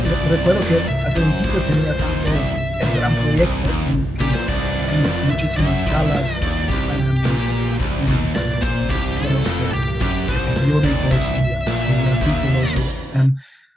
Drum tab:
CC |----------------|----------------|x---------------|----------------|
HH |o---o---o---o---|o---o---o-------|o---o---o---o---|o---o---o---o---|
SD |----o-------o---|----o----------o|----o-------o---|----o-------o---|
BD |o-------o-o---o-|o-------o-o-o-o-|o-------o-o---o-|o-------o-o---o-|

CC |----------------|------------x---|
HH |o---o---o---o---|o---o---o-------|
SD |----o-------o---|----o-----------|
BD |o-------o-o---o-|o-------o---o---|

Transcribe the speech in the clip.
me, recuerdo que al principio tenía tanto el gran proyecto que, que di muchísimas charlas um, en, en foros de, de, de, periódicos y escribía artículos. Y, um,